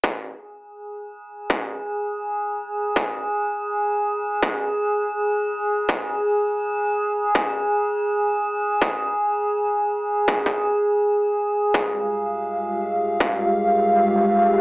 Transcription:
0.03 11.75 G#4 medium
0.03 kick loud
1.50 kick loud
2.96 kick loud
4.43 kick loud
5.89 kick loud
7.35 kick loud
8.82 kick loud
10.28 kick loud
10.46 kick medium
11.74 14.61 G#3 medium
11.74 14.61 G4 medium
11.74 14.61 F5 medium
11.74 kick loud
13.20 kick loud

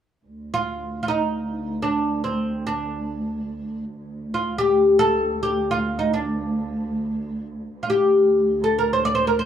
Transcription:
0.26 3.99 D2 medium
0.54 1.02 F4 medium
1.03 1.08 F4 medium
1.08 1.82 D#4 medium
1.82 2.24 D4 medium
2.24 2.66 C4 medium
2.67 3.84 D4 medium
4.00 7.73 D2 medium
4.34 4.58 F4 medium
4.58 4.99 G4 medium
4.99 5.42 A4 medium
5.43 5.71 G4 medium
5.71 6.00 F4 medium
5.99 6.13 D#4 medium
6.14 7.46 D4 medium
7.74 9.45 D2 medium
7.83 7.89 F4 medium
7.90 8.66 G4 medium
8.64 8.81 A4 medium
8.79 8.93 A#4 medium
8.93 9.05 C5 medium
9.05 9.14 D5 medium
9.15 9.27 C5 medium
9.27 9.39 A#4 medium
9.39 9.45 C5 medium

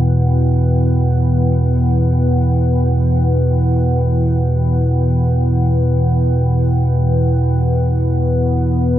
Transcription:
0.00 8.98 E2 medium
0.00 8.98 B2 medium
0.00 8.98 E4 medium
0.00 8.98 B4 medium
0.00 8.98 F#5 medium
0.00 7.79 G5 medium
7.81 8.98 E3 medium
8.01 8.98 B3 medium
8.87 8.98 F#4 medium

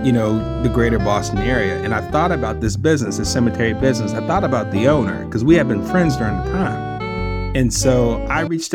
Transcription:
0.00 0.38 D2 medium
0.00 0.22 A2 medium
0.00 0.26 C4 medium
0.21 0.96 A#2 medium
0.21 0.98 E4 medium
0.40 0.95 C2 medium
0.78 0.95 F3 medium
0.78 0.95 A#3 medium
0.78 0.95 D#4 medium
0.78 0.95 G4 medium
0.96 1.15 A#1 medium
0.96 1.32 C#3 medium
0.96 1.33 F4 medium
1.15 1.34 G#1 medium
1.34 1.52 F1 medium
1.34 1.92 C#3 medium
1.34 1.94 G4 loud
1.53 2.08 F2 medium
1.92 2.09 C#3 medium
1.92 2.10 F4 medium
2.09 2.64 D#2 medium
2.09 2.62 D#3 medium
2.09 2.63 G4 medium
2.66 3.21 G2 medium
3.04 3.21 E3 medium
3.04 3.22 A3 medium
3.04 3.22 D4 medium
3.04 3.22 G4 medium
3.23 3.78 F2 medium
3.23 3.80 A2 medium
3.23 3.83 C4 medium
3.79 4.34 A2 medium
3.79 4.36 A2 medium
3.79 4.37 D4 loud
4.35 4.90 G2 medium
4.35 4.72 A2 medium
4.35 4.73 C4 medium
4.73 5.27 A2 medium
4.73 5.45 E3 medium
4.73 5.46 A3 medium
4.73 5.46 D4 medium
4.73 5.27 D4 medium
4.73 5.46 G4 medium
4.92 5.47 E2 medium
5.48 6.03 D2 medium
5.48 5.85 C3 medium
5.48 7.08 E3 medium
5.48 7.08 A3 medium
5.48 7.09 D4 medium
5.48 5.85 E4 medium
5.52 7.09 F#4 medium
5.87 6.44 D3 medium
5.87 6.46 F#4 medium
6.05 6.60 C2 medium
6.43 6.63 E3 medium
6.43 6.64 G4 medium
6.61 7.16 A1 medium
6.61 6.98 D3 medium
6.61 7.00 F#4 medium
6.99 7.52 F#3 medium
6.99 7.53 A4 medium
7.18 7.73 F#1 medium
7.74 8.30 G1 medium
7.74 8.29 A2 medium
7.81 8.31 C#4 medium
8.31 8.48 A1 medium
8.31 8.48 B2 medium
8.37 8.48 D4 medium

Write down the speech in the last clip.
you know the greater Boston area. And I thought about this business, this cemetery business. I thought about the owner because we had been friends during the time. And so I reached